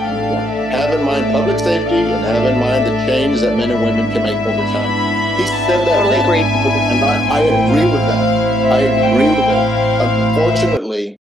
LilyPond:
<<
  \new Staff \with { instrumentName = "Violin section" } { \time 4/4 \key a \minor \tempo 4 = 67 f''8 e''4 d''8 f''8 e''4 d''8 | e''4 b''4 a''4 gis''4 | g''8 f''4 e''8 g''8 f''4 e''8 | }
  \new Staff \with { instrumentName = "Violin section" } { \time 4/4 \key a \minor <a' d''>1 | <e' e''>1 | <e' c''>1 | }
  \new Staff \with { instrumentName = "Viola section" } { \time 4/4 \key a \minor <a d'>1 | <b d'>1 | c'1 | }
  \new Staff \with { instrumentName = "Cello section" } { \clef bass \time 4/4 \key a \minor a,1 | gis,1 | a,1 | }
  \new Staff \with { instrumentName = "Double bass section" } { \clef bass \time 4/4 \key a \minor a,,1 | gis,,1 | a,,1 | }
>>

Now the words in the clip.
Yeah. Have in mind public safety and have in mind the change that men and women can make over time. He said that. Totally then, agree. And I, I agree with that. I agree with it. Unfortunately,